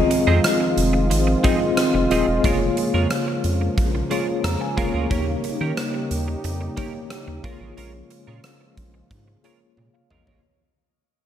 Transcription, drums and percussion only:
0.11 closed hi-hat
0.44 cross-stick, closed hi-hat
0.78 closed hi-hat
1.11 closed hi-hat
1.44 kick, closed hi-hat
1.77 cross-stick, closed hi-hat
2.11 closed hi-hat
2.44 kick, closed hi-hat
2.77 closed hi-hat
3.10 cross-stick, closed hi-hat
3.44 closed hi-hat
3.78 kick, closed hi-hat
4.11 closed hi-hat
4.44 cross-stick, closed hi-hat
4.78 kick, closed hi-hat
5.11 kick, closed hi-hat
5.44 closed hi-hat
5.77 cross-stick, closed hi-hat
6.11 closed hi-hat
6.44 closed hi-hat
6.77 kick, closed hi-hat
7.10 cross-stick, closed hi-hat
7.44 kick, closed hi-hat
7.78 closed hi-hat
8.10 closed hi-hat
8.44 cross-stick, closed hi-hat
8.77 kick, closed hi-hat
9.11 kick, closed hi-hat
9.44 closed hi-hat
9.77 high tom
10.11 mid tom
10.27 floor tom

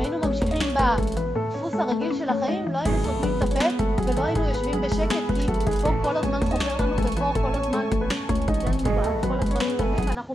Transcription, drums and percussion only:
0.04 closed hi-hat
0.23 closed hi-hat
0.42 kick, closed hi-hat
0.46 closed hi-hat
0.51 closed hi-hat
0.56 closed hi-hat
0.60 finger snap, snare, closed hi-hat
0.70 closed hi-hat
0.79 kick, closed hi-hat
0.98 kick, closed hi-hat
1.03 closed hi-hat
1.07 closed hi-hat
1.12 closed hi-hat
1.17 closed hi-hat
2.85 kick, closed hi-hat, crash
3.04 closed hi-hat
3.23 closed hi-hat
3.42 kick, closed hi-hat
3.46 closed hi-hat
3.51 closed hi-hat
3.56 closed hi-hat
3.60 finger snap, snare, closed hi-hat
3.70 closed hi-hat
3.79 kick, closed hi-hat
3.98 kick, closed hi-hat
4.03 closed hi-hat
4.07 closed hi-hat
4.12 closed hi-hat
4.17 closed hi-hat
4.35 kick, closed hi-hat
4.54 closed hi-hat
4.64 closed hi-hat
4.73 closed hi-hat
4.92 kick, open hi-hat
5.10 finger snap, snare, closed hi-hat
5.29 kick, closed hi-hat
5.35 closed hi-hat
5.42 closed hi-hat
5.48 kick, closed hi-hat
5.54 closed hi-hat
5.60 closed hi-hat
5.67 kick, closed hi-hat
5.71 closed hi-hat
5.73 closed hi-hat
5.76 closed hi-hat
5.79 closed hi-hat
5.81 closed hi-hat
5.85 kick, closed hi-hat
6.04 closed hi-hat
6.23 closed hi-hat
6.42 kick, closed hi-hat
6.46 closed hi-hat
6.51 closed hi-hat
6.56 closed hi-hat
6.60 finger snap, snare, closed hi-hat
6.70 closed hi-hat
6.79 kick, closed hi-hat
6.98 kick, closed hi-hat
7.03 closed hi-hat
7.07 closed hi-hat
7.12 closed hi-hat
7.17 closed hi-hat
7.35 kick, closed hi-hat
7.54 closed hi-hat
7.63 closed hi-hat
7.73 closed hi-hat
7.92 kick, closed hi-hat
8.10 finger snap, snare, closed hi-hat
8.29 kick, closed hi-hat
8.35 closed hi-hat
8.42 closed hi-hat
8.48 kick, closed hi-hat
8.54 closed hi-hat
8.60 closed hi-hat
8.67 kick, closed hi-hat
8.73 closed hi-hat
8.79 closed hi-hat
8.85 kick, closed hi-hat
9.04 closed hi-hat
9.23 closed hi-hat
9.42 kick, closed hi-hat
9.46 closed hi-hat
9.51 closed hi-hat
9.56 closed hi-hat
9.60 finger snap, snare, closed hi-hat
9.70 closed hi-hat
9.79 kick, closed hi-hat
9.98 kick, closed hi-hat
10.03 closed hi-hat
10.07 closed hi-hat

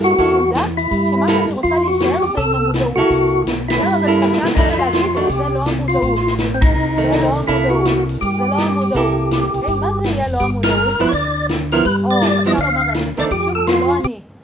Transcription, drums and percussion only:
0.05 open hi-hat
0.18 kick, open hi-hat
0.55 snare, closed hi-hat
0.78 open hi-hat
0.91 kick, open hi-hat
1.27 snare, closed hi-hat
1.51 open hi-hat
1.64 kick, open hi-hat
2.00 snare, closed hi-hat
2.23 open hi-hat
2.37 kick, open hi-hat
2.74 snare, closed hi-hat
3.10 kick, open hi-hat
3.47 snare, closed hi-hat
3.70 snare, ride
4.21 snare
4.32 snare
4.45 snare
4.56 kick, crash
4.93 snare, closed hi-hat
5.16 open hi-hat
5.29 kick, open hi-hat
5.66 snare, closed hi-hat
5.89 open hi-hat
6.02 kick, open hi-hat
6.15 snare
6.27 snare
6.38 snare, closed hi-hat
6.62 kick, ride
7.12 snare, closed hi-hat
7.35 open hi-hat
7.48 kick, open hi-hat
7.85 snare, closed hi-hat
8.09 open hi-hat
8.22 kick, open hi-hat
8.58 snare, closed hi-hat
8.81 open hi-hat
8.95 kick, open hi-hat
9.31 snare, closed hi-hat
9.54 open hi-hat
9.67 kick, open hi-hat
10.04 snare, closed hi-hat
10.27 open hi-hat
10.40 kick, open hi-hat
10.63 snare, ride
11.00 open hi-hat
11.13 kick, open hi-hat
11.49 snare, closed hi-hat
11.72 open hi-hat
11.85 kick, open hi-hat
12.21 snare, closed hi-hat
12.44 open hi-hat
12.58 kick, open hi-hat
12.94 snare, closed hi-hat
13.17 open hi-hat
13.31 kick, open hi-hat
13.67 snare, closed hi-hat
13.90 open hi-hat
14.04 kick, open hi-hat

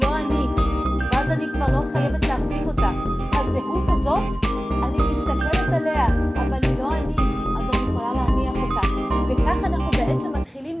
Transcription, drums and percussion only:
0.02 kick, snare, clap, closed hi-hat
0.30 closed hi-hat
0.44 closed hi-hat
0.57 kick, closed hi-hat
0.72 closed hi-hat
0.85 closed hi-hat
1.00 closed hi-hat
1.12 kick, snare, clap, closed hi-hat
1.27 closed hi-hat
1.39 closed hi-hat
1.54 closed hi-hat
1.67 kick, closed hi-hat
1.82 closed hi-hat
1.95 closed hi-hat
2.09 closed hi-hat
2.22 kick, snare, clap, closed hi-hat
2.50 open hi-hat
2.65 closed hi-hat
2.78 kick, closed hi-hat
3.06 closed hi-hat
3.20 closed hi-hat
3.33 kick, snare, clap, closed hi-hat
3.60 closed hi-hat
3.75 closed hi-hat
3.88 kick, closed hi-hat
4.16 closed hi-hat
4.30 closed hi-hat
4.43 kick, snare, clap, closed hi-hat
4.71 closed hi-hat
4.85 closed hi-hat
4.98 kick, closed hi-hat
5.26 closed hi-hat
5.40 closed hi-hat
5.53 kick, snare, clap, closed hi-hat
5.80 closed hi-hat
5.95 closed hi-hat
6.08 kick, closed hi-hat
6.36 closed hi-hat
6.50 closed hi-hat
6.63 kick, snare, clap, closed hi-hat
6.91 closed hi-hat
7.05 closed hi-hat
7.18 kick, closed hi-hat
7.46 closed hi-hat
7.60 closed hi-hat
7.73 kick, snare, clap, closed hi-hat
8.00 closed hi-hat
8.15 closed hi-hat
8.28 kick, closed hi-hat
8.56 closed hi-hat
8.70 closed hi-hat
8.83 kick, snare, clap, closed hi-hat
9.10 closed hi-hat
9.25 closed hi-hat
9.38 kick, closed hi-hat
9.53 closed hi-hat
9.66 closed hi-hat
9.80 closed hi-hat
9.93 kick, snare, clap, closed hi-hat
10.08 closed hi-hat
10.20 closed hi-hat
10.35 closed hi-hat

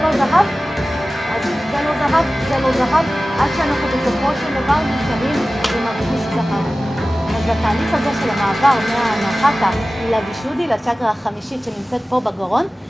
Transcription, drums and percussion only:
0.12 snare, crash
0.45 crash
0.77 kick, crash
1.10 crash
1.42 snare, crash
1.75 crash
2.08 kick, crash
2.40 kick, crash
2.73 snare, crash
3.06 crash
3.38 kick, crash
3.71 crash
4.04 snare, crash
4.36 crash
4.68 kick, crash
5.01 kick, crash
5.33 snare, crash
5.66 crash
5.99 kick, snare
6.31 high tom
6.48 high tom
6.64 mid tom
6.97 floor tom
7.13 floor tom
7.29 kick, crash
7.62 crash
7.70 ride
7.79 crash
7.88 ride
7.96 crash
8.04 ride
8.12 crash
8.20 ride
8.29 crash
8.37 ride
8.46 crash
8.54 ride
8.63 crash
8.71 ride
8.80 crash
8.88 ride
8.96 crash
9.05 ride
9.12 crash
9.21 ride
9.30 crash
9.38 ride
9.72 kick, crash

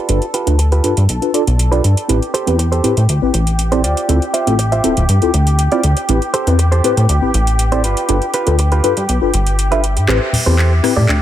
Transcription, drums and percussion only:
0.09 closed hi-hat
0.22 closed hi-hat
0.34 closed hi-hat
0.47 closed hi-hat
0.59 closed hi-hat
0.72 closed hi-hat
0.84 closed hi-hat
0.97 closed hi-hat
1.09 closed hi-hat
1.22 closed hi-hat
1.34 closed hi-hat
1.47 closed hi-hat
1.59 closed hi-hat
1.72 closed hi-hat
1.84 closed hi-hat
1.97 closed hi-hat
2.09 closed hi-hat
2.22 closed hi-hat
2.34 closed hi-hat
2.47 closed hi-hat
2.59 closed hi-hat
2.72 closed hi-hat
2.84 closed hi-hat
2.97 closed hi-hat
3.09 closed hi-hat
3.34 closed hi-hat
3.47 closed hi-hat
3.59 closed hi-hat
3.72 closed hi-hat
3.84 closed hi-hat
3.97 closed hi-hat
4.09 closed hi-hat
4.22 closed hi-hat
4.34 closed hi-hat
4.47 closed hi-hat
4.59 closed hi-hat
4.72 closed hi-hat
4.84 closed hi-hat
4.97 closed hi-hat
5.09 closed hi-hat
5.22 closed hi-hat
5.34 closed hi-hat
5.47 closed hi-hat
5.59 closed hi-hat
5.72 closed hi-hat
5.83 closed hi-hat
5.97 closed hi-hat
6.09 closed hi-hat
6.22 closed hi-hat
6.34 closed hi-hat
6.47 closed hi-hat
6.59 closed hi-hat
6.72 closed hi-hat
6.84 closed hi-hat
6.97 closed hi-hat
7.09 closed hi-hat
7.34 closed hi-hat
7.47 closed hi-hat
7.59 closed hi-hat
7.72 closed hi-hat
7.84 closed hi-hat
7.97 closed hi-hat
8.09 closed hi-hat
8.22 closed hi-hat
8.34 closed hi-hat
8.47 closed hi-hat
8.59 closed hi-hat
8.72 closed hi-hat
8.84 closed hi-hat
8.97 closed hi-hat
9.09 closed hi-hat
9.34 closed hi-hat
9.47 closed hi-hat
9.59 closed hi-hat
9.72 closed hi-hat
9.84 closed hi-hat
9.97 closed hi-hat
10.09 clap
10.33 open hi-hat, low conga, shaker
10.59 clap
10.84 cross-stick, open hi-hat
10.96 low conga, shaker
11.09 clap, shaker

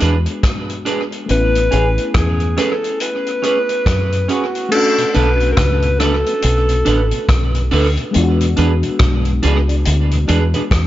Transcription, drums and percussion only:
0.00 closed hi-hat
0.26 closed hi-hat
0.43 kick, cross-stick, closed hi-hat
0.70 closed hi-hat
0.86 closed hi-hat
1.12 closed hi-hat
1.29 closed hi-hat
1.55 closed hi-hat
1.72 closed hi-hat
1.98 closed hi-hat
2.14 kick, cross-stick, closed hi-hat
2.40 closed hi-hat
2.57 cross-stick, closed hi-hat
2.84 closed hi-hat
3.00 closed hi-hat
3.26 closed hi-hat
3.43 closed hi-hat
3.69 closed hi-hat
3.86 kick, cross-stick, closed hi-hat
4.12 closed hi-hat
4.29 closed hi-hat
4.55 closed hi-hat
4.72 crash
4.98 closed hi-hat
5.14 closed hi-hat
5.40 closed hi-hat
5.57 kick, cross-stick, closed hi-hat
5.82 closed hi-hat
6.00 cross-stick, closed hi-hat
6.26 closed hi-hat
6.42 closed hi-hat
6.69 closed hi-hat
6.86 closed hi-hat
7.11 closed hi-hat
7.29 kick, cross-stick, closed hi-hat
7.55 closed hi-hat
7.71 open hi-hat
7.97 closed hi-hat
8.14 closed hi-hat
8.41 closed hi-hat
8.57 closed hi-hat
8.83 closed hi-hat
8.99 kick, cross-stick, closed hi-hat
9.25 closed hi-hat
9.43 closed hi-hat
9.69 closed hi-hat
9.85 closed hi-hat
10.11 closed hi-hat
10.28 closed hi-hat
10.54 closed hi-hat
10.71 kick, cross-stick, closed hi-hat

